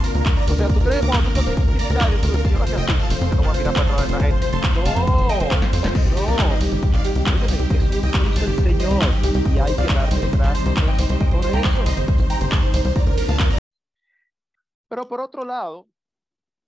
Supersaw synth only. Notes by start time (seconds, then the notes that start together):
0.04 A#4
0.15 A#4
0.26 A#4
0.37 D5 A#5
0.48 A#4
0.59 A#4
0.69 D5 A#5
0.80 A#4
0.91 A#4
1.02 A#5 D6
1.13 A#4
1.24 A#4
1.35 A#5 D6
1.46 A#4
1.57 A#4
1.68 A#4
1.79 D5 A#5
1.90 A#4
2.01 D5 A#5
2.12 A#4
2.23 A#4
2.34 A#4
2.45 F5 A5
2.56 C5
2.67 C5
2.78 D#5 G5
2.89 C5
2.99 F5 A5
3.10 C5
3.21 C5
3.32 C5
3.43 F5 A5
3.54 C5
3.65 C5
3.76 C5
3.87 F5 A5
3.98 C5
4.09 C5
4.20 F5 A5
4.31 C5
4.42 C5
4.53 A5 C6
4.64 C5
4.75 C5
4.86 F5 A5
4.97 C5
5.07 C5
5.18 C5
5.29 D#5 G5
5.40 C5
5.51 A4 F5
5.62 C5
5.73 C5
5.84 C5
5.95 C5 D#5
6.06 G4
6.17 G4
6.28 A#4 D5
6.39 G4
6.50 C5 D#5
6.61 G4
6.72 G4
6.83 G4
6.94 D5 F5
7.05 G4
7.16 G4
7.27 G4
7.37 C5 D#5
7.48 G4
7.59 G4
7.70 C5 D#5
7.81 G4
7.92 G4
8.03 D#5 G5
8.14 G4
8.25 G4
8.36 C5 A5
8.47 G4
8.58 G4
8.69 G4
8.80 C5 D#5
8.91 G4
9.02 C5 D#5
9.13 G4
9.24 G4
9.35 G4
9.46 D#5 G5
9.56 C5
9.67 C5
9.78 D5 F5
9.89 C5
10.00 D#5 G5
10.11 C5
10.22 C5
10.33 C5
10.44 C5 A5
10.55 C5
10.66 C5
10.77 C5
10.88 D#5 G5
10.99 C5
11.10 C5
11.21 D#5 G5
11.32 C5
11.42 C5
11.53 G5 A#5
11.64 C5
11.75 C5
11.86 D#5 C6
11.97 C5
12.08 C5
12.19 C5
12.30 G5 A#5
12.41 C5
12.52 C5 A5
12.63 C5
12.74 C5
12.85 C5
12.96 D5 A#5
13.07 A#4
13.18 A#4
13.29 F5 A5
13.40 A#4
13.50 D5 A#5